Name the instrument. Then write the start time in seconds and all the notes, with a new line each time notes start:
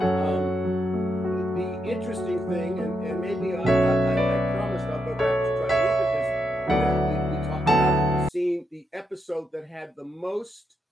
grand piano
0.00 F#2 A4 C#5 F#5
0.32 F#4
0.65 F#3
0.94 A3
1.25 F#4
1.56 F#3
1.87 A3
2.17 F#4
2.47 F#3
2.78 A3
3.10 F#4
3.40 F#3
3.64 B1 F#3 C#4 F#4 A4 C#5 E5
4.17 B4 D5
5.19 A4 C#5
5.69 C#5 E5
6.67 D2 F#3 B3 E4 A4 D5 F#5
7.66 D2 F#3 B3 E4 A4 F#5 A5